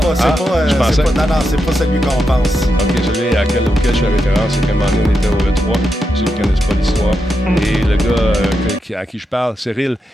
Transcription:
0.00 0.36 B1 loud
0.00 8.79 B3 medium
0.00 8.79 F#4 medium
0.00 5.03 B4 loud
0.00 8.79 D5 medium
0.00 snare medium
0.00 closed hi-hat medium
0.19 snare loud
0.29 snare medium
0.37 closed hi-hat medium
0.46 snare medium
0.54 1.05 C#2 loud
0.71 snare medium
0.71 closed hi-hat medium
0.89 kick loud
0.89 snare medium
1.06 2.09 B1 loud
1.06 closed hi-hat medium
1.16 kick loud
1.16 snare medium
1.20 snare medium
1.23 snare medium
1.28 snare soft
1.33 snare soft
1.37 snare soft
1.41 kick medium
1.41 snare soft
1.41 closed hi-hat medium
1.46 snare soft
1.58 snare loud
1.58 snare soft
1.63 snare soft
1.68 snare medium
1.71 snare medium
1.75 snare medium
1.75 closed hi-hat medium
2.03 snare medium
2.10 2.27 F#1 loud
2.10 closed hi-hat medium
2.20 snare medium
2.28 2.61 B1 loud
2.28 kick loud
2.45 snare medium
2.45 closed hi-hat medium
2.55 kick loud
2.62 3.13 B1 loud
2.62 snare medium
2.80 closed hi-hat medium
2.89 snare medium
2.97 snare loud
3.07 snare soft
3.14 closed hi-hat medium
3.32 3.82 C#2 medium
3.32 snare medium
3.49 snare soft
3.49 closed hi-hat medium
3.66 kick loud
3.76 snare medium
3.83 4.86 F#1 loud
3.83 closed hi-hat medium
3.89 snare soft
3.94 kick loud
3.94 closed hi-hat soft
4.19 kick medium
4.19 snare medium
4.36 snare loud
4.36 snare medium
4.53 closed hi-hat medium
4.63 snare medium
4.80 snare soft
4.84 5.04 A1 medium
4.84 snare soft
4.88 snare soft
4.88 closed hi-hat medium
4.93 snare soft
5.05 5.39 B1 loud
5.05 8.79 C#5 loud
5.05 kick loud
5.15 snare medium
5.23 closed hi-hat medium
5.32 kick loud
5.40 5.91 B1 loud
5.40 snare medium
5.57 snare medium
5.57 closed hi-hat medium
5.74 snare loud
5.84 snare medium
5.92 closed hi-hat medium
6.02 snare medium
6.09 6.60 C#2 medium
6.26 snare medium
6.26 closed hi-hat medium
6.44 kick loud
6.44 snare medium
6.61 7.64 B1 loud
6.61 closed hi-hat medium
6.71 kick loud
6.71 snare medium
6.88 snare medium
6.96 kick medium
6.96 closed hi-hat medium
7.13 snare loud
7.13 snare medium
7.30 snare medium
7.30 closed hi-hat medium
7.57 snare medium
7.62 7.81 F#1 loud
7.62 snare medium
7.62 closed hi-hat medium
7.68 snare soft
7.75 snare medium
7.83 8.16 B1 loud
7.83 kick loud
8.00 snare medium
8.00 closed hi-hat medium
8.10 kick loud
8.17 8.68 B1 loud
8.17 snare medium
8.35 closed hi-hat medium
8.44 snare medium
8.52 snare loud
8.69 closed hi-hat medium

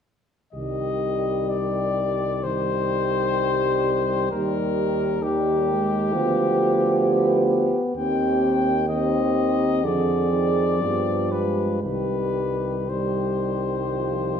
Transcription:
0.53 4.29 C2 soft
0.53 2.41 D#3 soft
0.53 2.40 G3 soft
0.53 2.40 G4 soft
0.53 1.51 D#5 soft
1.49 2.45 D5 soft
2.43 4.29 D#3 soft
2.43 4.29 G3 soft
2.43 4.29 G4 soft
2.43 4.31 C5 medium
4.32 6.15 D#2 soft
4.32 5.21 D#3 soft
4.32 5.21 G3 soft
4.32 5.21 G4 soft
4.32 5.24 A#4 medium
5.22 6.14 D#3 soft
5.22 5.67 G3 soft
5.22 7.50 G4 medium
5.22 6.12 G4 soft
5.68 6.14 G#3 soft
6.13 7.79 D2 soft
6.13 7.79 F3 soft
6.13 7.97 B3 soft
6.13 7.80 G4 soft
7.96 9.85 D#2 soft
7.96 8.85 D#3 soft
7.96 8.72 C4 soft
7.96 8.85 G4 soft
7.96 8.85 G5 medium
8.88 9.85 D#3 soft
8.88 9.82 C4 soft
8.88 9.83 G4 soft
8.88 9.86 D#5 soft
9.83 10.82 F2 soft
9.83 10.31 D3 soft
9.83 10.79 C4 soft
9.83 10.79 G#4 soft
9.83 11.33 D5 soft
10.32 10.79 D#3 soft
10.79 11.82 G2 soft
10.79 11.80 F3 soft
10.79 11.31 B3 soft
10.79 11.82 G4 soft
11.31 11.83 G#3 soft
11.31 11.82 B4 soft
11.83 14.40 C2 soft
11.83 12.87 D#3 soft
11.83 12.88 G3 soft
11.83 12.87 G4 soft
11.83 12.91 B4 soft
12.89 14.40 D#3 soft
12.89 13.90 G3 soft
12.89 14.40 G4 soft
12.89 14.40 C5 soft
13.93 14.40 F3 soft

